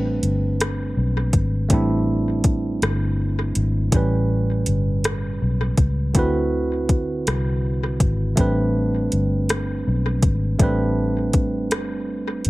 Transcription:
Already playing: fingered electric bass A1, tine electric piano G3 A3 C4 D4 B4
0.23 fingered electric bass G1, closed hi-hat
0.60 cross-stick, closed hi-hat
0.97 fingered electric bass B1
1.33 fingered electric bass G#1, kick, closed hi-hat
1.69 fingered electric bass A1, tine electric piano G3 A3 C4, kick, closed hi-hat
1.73 tine electric piano D4 E4
2.44 kick, closed hi-hat
2.82 fingered electric bass G1, cross-stick, closed hi-hat
3.55 fingered electric bass G#1, closed hi-hat
3.91 fingered electric bass A1, tine electric piano A2 G3 C#4, kick, closed hi-hat
3.96 tine electric piano B4
4.66 fingered electric bass G1, closed hi-hat
5.04 cross-stick, closed hi-hat
5.42 fingered electric bass B1
5.77 fingered electric bass C#2, kick, closed hi-hat
6.13 fingered electric bass D2, tine electric piano D3 C4 E4 F#4, kick, closed hi-hat
6.19 tine electric piano B4
6.89 kick, closed hi-hat
7.27 fingered electric bass C2, cross-stick, closed hi-hat
8.00 fingered electric bass G#1, kick, closed hi-hat
8.36 fingered electric bass A1, tine electric piano G3 A3 C4 D4, kick, closed hi-hat
8.41 tine electric piano B4
9.12 fingered electric bass G1, closed hi-hat
9.49 cross-stick, closed hi-hat
9.87 fingered electric bass B1
10.22 fingered electric bass G#1, kick, closed hi-hat
10.59 fingered electric bass A1, tine electric piano G3 A3 C4 D4, kick, closed hi-hat
10.63 tine electric piano B4
11.33 kick, closed hi-hat
11.71 fingered electric bass G1, cross-stick, closed hi-hat
12.45 fingered electric bass G#1, closed hi-hat

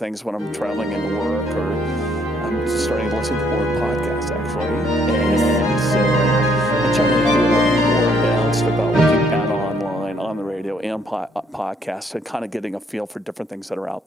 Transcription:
0.39 double bass section D#2, cello section D#3, viola section D#3 D#4, french horn section A#3 D#4, clarinet G4, violin section G4 G5, flute A#4, oboe A#4, trumpet section A#4
0.53 viola section G3
0.66 viola section A#3, violin section A#4 A#5, flute D5
0.79 viola section G3
0.92 viola section D#3, violin section C5 C6, flute D#5
1.05 viola section G3
1.19 viola section A#3, violin section A#4 A#5, flute D5
1.33 viola section G3
1.46 viola section D#3 F4, french horn section C4 F4, clarinet F4, trumpet section G#4, violin section G#4 G#5, flute C5, oboe C5
1.60 viola section F3
1.72 viola section G#3, violin section G4 G5, flute A#4
1.86 viola section C4
1.98 viola section G#3, violin section F4 F5, flute G#4
2.12 viola section F3
2.25 viola section D#3, violin section G4 G5, flute A#4
2.39 viola section F3
2.51 double bass section D2, cello section D3, viola section D3, french horn section B3, violin section G#4 G#5, flute B4, oboe B4
2.65 viola section F3
2.78 viola section G#3
2.90 viola section B3
3.03 viola section G#3
3.17 viola section F3
3.30 viola section D3
3.42 viola section F3
3.55 viola section G#3
3.68 viola section B3
3.81 viola section G#3
3.95 viola section F3
4.07 viola section D3
4.20 viola section F3
4.33 viola section G#3
4.47 viola section B3
4.58 double bass section D#2, cello section D#3, viola section D#3 D#4, french horn section A#3 D#4, violin section G4 G5, oboe A#4, flute A#4, trumpet section A#4
4.72 viola section G3
4.85 viola section A#3, violin section A#4 A#5, flute D5
4.99 viola section G3
5.11 viola section D#3, violin section C5 C6, flute D#5
5.25 viola section G3
5.37 viola section A#3, violin section A#4 A#5, flute D5
5.51 viola section G3
5.63 double bass section C2, viola section C3, cello section C3, french horn section G#3, clarinet D#4, oboe G#4, violin section G#4 G#5, flute C5, trumpet section C5
5.77 viola section D#3
5.90 viola section G#3, violin section C5 C6, flute D#5
6.03 viola section D#3
6.15 viola section C3, violin section A#4 A#5, flute D5
6.30 viola section D#3
6.43 viola section G#3, violin section G#4 G#5, flute C5
6.56 viola section D#3
6.70 double bass section A#1, cello section A#2, viola section D3 D4, clarinet D4, french horn section D4, violin section A#4 A#5, flute D5
6.84 viola section F3
6.97 viola section G#3, violin section C5 C6, flute D#5
7.10 viola section F3
7.24 viola section D3, violin section D5 D6, flute F5
7.37 viola section F3
7.51 viola section G#3, violin section C5 C6, flute D#5
7.66 viola section F3
7.79 viola section D3, violin section A#4 A#5, flute D5
7.94 viola section F3
8.08 viola section G#3, violin section G4 G5, flute A#4
8.23 viola section F3
8.36 viola section D3, violin section F4 F5, flute G#4
8.51 viola section F3
8.66 viola section G#3
8.80 viola section F3
8.94 double bass section D#2, cello section D#3, viola section G3 D#4, french horn section G3 D#4, violin section D#4 D#5, clarinet D#4, oboe G4, flute G4, trumpet section A#4

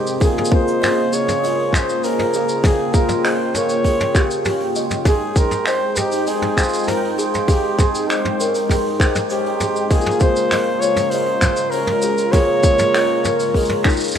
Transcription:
Already playing: analog synth pad C3 G#3 D#4 G5, hammered dulcimer G#3 C4 D#4 G4, flugelhorn G4, kalimba G#4
0.07 shaker
0.20 hammered dulcimer A#2 G#4, analog synth pad C#3 A#3 F4 G#4, kalimba G#4, flugelhorn G#4, kick, open hi-hat, shaker
0.38 mid tom
0.45 shaker
0.51 hammered dulcimer G#3, kalimba G#4, flugelhorn C5, kick
0.68 shaker
0.82 hammered dulcimer G#4, kalimba D#5, finger snap, mid tom, open hi-hat, shaker
1.13 hammered dulcimer C#4, kalimba G#4, flugelhorn C#5, shaker
1.28 mid tom, open hi-hat, shaker
1.44 hammered dulcimer G#3, kalimba D#5, open hi-hat, shaker
1.59 open hi-hat
1.73 hammered dulcimer G#4, flugelhorn C5, kalimba C5, finger snap, kick, mid tom, shaker
1.89 shaker
2.03 hammered dulcimer C#4, flugelhorn A#4, kalimba C5, open hi-hat, shaker
2.19 mid tom, open hi-hat
2.34 hammered dulcimer G#3, kalimba G#4, shaker
2.49 shaker
2.63 hammered dulcimer A#2 G#4, flugelhorn G#4, kalimba G#4, analog synth pad G5, kick, mid tom, open hi-hat, shaker
2.94 hammered dulcimer G#3, kalimba G#4, flugelhorn A#4, kick, shaker
3.09 mid tom, shaker
3.25 hammered dulcimer G#4, flugelhorn C5, kalimba D#5, finger snap, open hi-hat, shaker
3.54 hammered dulcimer C#4, kalimba A#4, flugelhorn C#5, mid tom, shaker
3.69 shaker
3.84 hammered dulcimer G#3, kalimba G#4, kick, open hi-hat, shaker
4.00 mid tom, open hi-hat
4.15 kalimba G4, hammered dulcimer G#4, finger snap, kick, shaker
4.31 shaker
4.45 hammered dulcimer C#4, kalimba G4, mid tom, open hi-hat, shaker
4.60 open hi-hat
4.76 hammered dulcimer G#3, kalimba D#5, shaker
4.91 mid tom, shaker
5.05 analog synth pad G#3 D#4, hammered dulcimer G#3, kalimba G#4, flugelhorn G#4, kick, mid tom, open hi-hat, shaker
5.36 hammered dulcimer C4, kalimba G#4, flugelhorn A#4, kick, shaker
5.51 mid tom, shaker
5.66 flugelhorn C5, kalimba D#5, finger snap, open hi-hat, shaker
5.96 hammered dulcimer D#4, flugelhorn G4, kalimba C5, mid tom, shaker
6.11 open hi-hat, shaker
6.27 hammered dulcimer C4, flugelhorn G#4, kalimba D#5, open hi-hat, shaker
6.42 mid tom, open hi-hat
6.57 hammered dulcimer F4, kalimba C5, finger snap, kick, shaker
6.63 shaker
6.69 shaker
6.73 shaker
6.83 shaker
6.88 hammered dulcimer D#4, flugelhorn A#4, kalimba C5, mid tom, open hi-hat, shaker
7.04 open hi-hat
7.11 flugelhorn A#4
7.18 hammered dulcimer C4, kalimba G#4, flugelhorn G#4, shaker
7.34 mid tom, shaker
7.48 hammered dulcimer G#3, flugelhorn G4, kalimba G#4, kick, open hi-hat, shaker
7.79 hammered dulcimer C4, kalimba G#4, flugelhorn G#4, kick, mid tom, shaker
7.95 shaker
8.09 hammered dulcimer G4, flugelhorn C5, kalimba D#5, finger snap, open hi-hat, shaker
8.25 mid tom
8.40 hammered dulcimer C#4, kalimba A#4, shaker
8.55 hammered dulcimer D#4, open hi-hat, shaker
8.69 hammered dulcimer C4, kalimba G#4, kick, mid tom, open hi-hat, shaker
8.86 open hi-hat
8.90 open hi-hat
8.93 open hi-hat
8.98 hammered dulcimer G4, kalimba C5, finger snap, kick, open hi-hat, shaker
9.05 open hi-hat
9.09 open hi-hat
9.12 mid tom, open hi-hat, shaker
9.30 hammered dulcimer C#4, flugelhorn G4, kalimba C5, open hi-hat, shaker
9.46 hammered dulcimer D#4, open hi-hat
9.60 hammered dulcimer C4, kalimba G#4, mid tom, shaker
9.76 shaker
9.90 hammered dulcimer A#2 G#4, analog synth pad C#3 F4 A#4, flugelhorn G#4, kalimba G#4, kick, open hi-hat, shaker
10.01 shaker
10.06 mid tom
10.11 shaker
10.20 hammered dulcimer G#3, kalimba G#4, flugelhorn C5, kick, shaker
10.36 shaker
10.51 hammered dulcimer G#4, kalimba D#5, finger snap, mid tom, open hi-hat, shaker
10.80 hammered dulcimer C#4, flugelhorn C#5, kalimba C#5, shaker
10.96 mid tom, open hi-hat, shaker
11.10 hammered dulcimer G#3, flugelhorn C5, open hi-hat, shaker
11.14 kalimba D#5
11.26 open hi-hat
11.41 hammered dulcimer G#4, kalimba C5, finger snap, kick, mid tom, shaker
11.56 shaker
11.71 hammered dulcimer C#4, flugelhorn A#4, kalimba C5, open hi-hat, shaker
11.87 mid tom, open hi-hat
12.02 hammered dulcimer G#3, kalimba G#4, shaker
12.18 shaker
12.32 hammered dulcimer A#2 G#4, kalimba G#4, flugelhorn C#5, kick, mid tom, open hi-hat, shaker
12.63 hammered dulcimer G#3, kalimba G#4, kick, shaker
12.79 mid tom, open hi-hat, shaker
12.94 hammered dulcimer G#4, kalimba D#5, finger snap, open hi-hat, shaker
13.25 hammered dulcimer C#4, kalimba A#4, mid tom, shaker
13.39 open hi-hat, shaker
13.54 hammered dulcimer G#3, kalimba G#4, kick, open hi-hat, shaker
13.60 shaker
13.65 shaker
13.69 mid tom, open hi-hat
13.84 kalimba D#4, finger snap, kick, shaker
13.89 shaker
13.93 shaker
13.97 shaker
14.00 shaker
14.04 shaker
14.08 shaker
14.11 mid tom, open hi-hat, shaker
14.15 flugelhorn G4, shaker

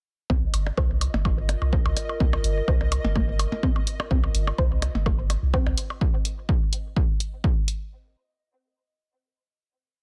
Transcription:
0.30 sub bass C2, synth arpeggio sound C4, ambient pad F4, synth texture D#5, kick, percussion blips
0.54 sub bass G1, closed hi-hat, percussion blips
0.63 ambient pad A#4 D#5, percussion blips
0.77 sub bass C2, synth arpeggio sound C5, kick, percussion blips
1.01 closed hi-hat, percussion blips
1.14 sub bass G1, percussion blips
1.25 synth arpeggio sound A#3, kick, percussion blips
1.49 closed hi-hat, percussion blips
1.62 sub bass C2, percussion blips
1.73 synth arpeggio sound C4, kick
1.85 sub bass C2, percussion blips
1.97 closed hi-hat, percussion blips
2.09 percussion blips
2.20 sub bass C2, synth arpeggio sound C4, kick
2.33 percussion blips
2.44 sub bass G1, closed hi-hat
2.68 sub bass C2, synth arpeggio sound C5, kick, percussion blips
2.81 percussion blips
2.92 closed hi-hat, percussion blips
3.05 sub bass G1, percussion blips
3.16 synth arpeggio sound A#3, kick, percussion blips
3.39 closed hi-hat, percussion blips
3.52 percussion blips
3.63 synth arpeggio sound C4, kick, percussion blips
3.76 percussion blips
3.87 closed hi-hat
4.00 percussion blips
4.11 sub bass C2, synth arpeggio sound C4, kick
4.24 percussion blips
4.35 sub bass G1, closed hi-hat
4.47 percussion blips
4.58 sub bass C2, synth arpeggio sound C5, kick
4.82 closed hi-hat, percussion blips
4.95 sub bass G1, percussion blips
5.06 synth arpeggio sound A#3, kick, percussion blips
5.30 closed hi-hat, percussion blips
5.43 sub bass C2
5.54 synth arpeggio sound C4, kick, percussion blips
5.66 sub bass C2, percussion blips
5.78 closed hi-hat
5.90 percussion blips
6.01 kick
6.25 closed hi-hat
6.49 kick
6.73 closed hi-hat
6.96 kick
7.20 closed hi-hat
7.44 kick
7.68 closed hi-hat

